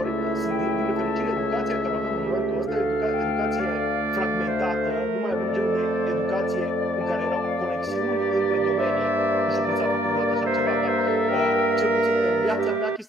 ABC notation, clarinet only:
X:1
M:3/4
L:1/16
Q:1/4=70
K:Dm
V:1 name="Clarinet"
E8 z2 G2 | A4 d4 c2 B2 | A8 z4 | G4 e4 d4 |
c d c A B6 G2 |]